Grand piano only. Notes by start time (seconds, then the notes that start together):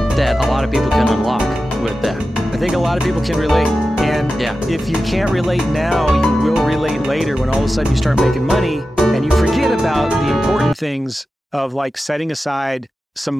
Already playing: D5
0.11 C#5
0.27 E5
0.42 D3 A3 C#4 D5
0.75 D4 A4 B4 D5
0.91 A4 D5 F#5 A5
1.07 F#3 A3 D4 G#4 G#5
1.39 F#4 A4 D5 F#5
1.71 G#3 B3 C#4
2.36 G#3 A3 E4
3.00 D3 A3 C#4
3.33 D4 A4 B4 D5
3.49 A4 D5 F#5 A5
3.65 F#3 A3 D4 G#4 G#5
3.98 F#4 A4 D5 F#5
4.29 G#3 B3 C#4
4.94 G#3 A3 E4
5.59 D3 A3 C#4
5.91 F#4 B4 D5 F#5
6.07 C#5 C#6
6.23 F#3 A3 D4 B4 B5
6.56 A4 D5 F#5 A5
6.88 G#3 B3 C#4
7.53 G#3 A3 E4
8.18 F#4 A4 B4
8.50 F#4 A4 B4
8.98 F#4 A4 D5
9.30 F#4 A4 D5
9.46 E3 E4 E5
9.62 A3 E4 A4
9.95 E3 E4 E5
10.27 A3 F#4 C#5
10.60 D3 D4 D5